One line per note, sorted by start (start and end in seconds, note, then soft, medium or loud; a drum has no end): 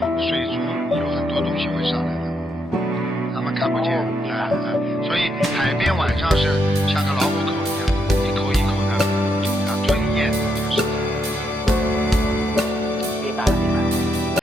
0.00 0.45 E2 medium
0.00 1.37 G3 soft
0.00 0.51 B3 soft
0.00 0.49 D4 soft
0.00 0.93 D4 soft
0.00 2.69 F#4 soft
0.00 0.47 G4 soft
0.00 0.89 E5 medium
0.05 0.90 E4 medium
0.48 0.90 B2 medium
0.48 0.92 B3 soft
0.48 0.94 D4 soft
0.48 0.93 G4 soft
0.91 2.68 E2 medium
0.91 2.72 E3 medium
0.91 2.73 B3 medium
0.91 1.36 D4 medium
0.91 1.34 D5 medium
0.95 2.73 D4 medium
0.95 2.74 G4 medium
1.36 1.79 E3 soft
1.36 1.79 G3 soft
1.36 1.80 D4 medium
1.36 1.83 D5 medium
1.81 2.47 B3 soft
1.81 2.45 B4 medium
2.72 4.07 B2 medium
2.72 3.36 B2 medium
2.72 6.27 F#3 soft
2.72 4.07 F#3 medium
2.72 6.27 A3 soft
2.72 4.07 A3 medium
2.72 4.51 D4 soft
2.72 4.08 D4 medium
2.72 4.05 F#4 medium
3.39 4.70 B2 medium
3.62 4.48 E4 medium
3.62 4.47 E5 medium
4.06 4.52 A3 soft
4.06 4.52 D4 soft
4.06 4.51 F#4 soft
4.50 6.30 B2 medium
4.50 6.31 F#3 medium
4.50 6.32 A3 medium
4.50 4.58 D4 soft
4.50 6.33 D4 medium
4.50 4.56 D5 medium
4.55 6.33 F#4 medium
4.74 5.38 D4 medium
4.74 5.37 D5 medium
4.97 6.27 D3 medium
5.40 6.05 D4 soft
5.40 6.04 D5 medium
5.40 snare soft
5.64 high tom soft
5.86 mid tom medium
6.09 floor tom medium
6.30 8.09 G2 medium
6.30 7.61 G2 medium
6.30 7.17 G2 medium
6.30 9.81 D3 medium
6.30 7.61 D3 medium
6.30 7.16 G3 medium
6.30 8.08 G3 medium
6.30 8.09 B3 medium
6.30 7.16 D4 medium
6.30 8.11 D4 medium
6.30 9.85 B4 medium
6.30 7.16 B4 medium
6.30 9.85 D5 soft
6.30 8.08 G5 medium
6.30 14.39 D6 medium
6.30 kick medium
6.30 crash medium
6.34 8.11 G4 medium
6.75 closed hi-hat medium
6.98 closed hi-hat soft
7.20 8.06 G2 medium
7.20 8.05 G3 medium
7.20 8.06 D4 medium
7.20 8.06 E4 medium
7.20 cross-stick medium
7.20 closed hi-hat medium
7.65 closed hi-hat medium
7.88 kick medium
8.09 9.85 G2 medium
8.09 9.44 G3 medium
8.09 8.95 G3 medium
8.09 9.44 B3 medium
8.09 8.95 D4 medium
8.09 9.44 D4 medium
8.09 9.42 G4 medium
8.09 8.95 B4 medium
8.09 9.87 A5 medium
8.09 kick medium
8.09 closed hi-hat medium
8.54 kick medium
8.54 closed hi-hat medium
8.99 9.84 G3 medium
8.99 9.85 D4 medium
8.99 9.85 D5 medium
8.99 cross-stick medium
8.99 closed hi-hat medium
9.43 9.89 G3 soft
9.43 9.90 B3 soft
9.43 9.89 D4 soft
9.43 9.89 G4 soft
9.43 closed hi-hat medium
9.67 closed hi-hat soft
9.88 10.75 D2 medium
9.88 11.19 A2 medium
9.88 13.38 D3 medium
9.88 11.66 F#3 medium
9.88 10.74 A3 medium
9.88 11.67 A3 medium
9.88 11.69 D4 medium
9.88 10.74 F#4 medium
9.88 13.44 A4 medium
9.88 13.44 D5 medium
9.88 10.74 D5 loud
9.88 13.44 F#5 medium
9.88 kick medium
9.88 closed hi-hat medium
9.92 11.69 F#4 medium
10.33 closed hi-hat medium
10.55 closed hi-hat soft
10.77 11.64 D2 medium
10.77 11.63 A3 medium
10.77 11.63 F#4 medium
10.77 11.63 A4 medium
10.77 cross-stick medium
10.77 closed hi-hat medium
11.24 closed hi-hat medium
11.67 12.98 D2 loud
11.67 13.02 F#3 medium
11.67 12.53 A3 medium
11.67 13.03 A3 medium
11.67 13.03 D4 medium
11.67 12.53 F#4 medium
11.67 13.00 F#4 medium
11.67 12.53 C5 medium
11.67 kick medium
11.67 closed hi-hat medium
12.12 kick medium
12.12 closed hi-hat medium
12.56 13.42 A3 medium
12.56 13.42 F#4 medium
12.56 13.42 D5 medium
12.56 cross-stick medium
12.56 closed hi-hat medium
13.01 13.47 A3 soft
13.01 13.48 D4 soft
13.01 13.47 F#4 soft
13.01 closed hi-hat medium
13.46 14.33 E2 medium
13.46 14.39 B2 medium
13.46 14.39 E3 medium
13.46 14.32 G3 medium
13.46 14.39 B3 medium
13.46 14.39 D4 medium
13.46 14.32 E4 medium
13.46 14.39 B4 medium
13.46 14.32 D5 loud
13.46 14.39 E5 medium
13.46 14.39 G5 medium
13.46 kick medium
13.46 closed hi-hat medium
13.50 14.39 G4 medium
13.91 closed hi-hat medium
14.13 closed hi-hat soft
14.36 14.39 G3 medium
14.36 14.39 E4 medium
14.36 closed hi-hat medium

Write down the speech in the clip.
水族，有很多东西会上来的，嗯，他们看不见，哦明白了。哎哎，所以嗯。海边晚上是像个老虎口一样的，一口一口的啊吞咽的，就是这样，嗯嗯哦，明白了明白了。嗯嗯，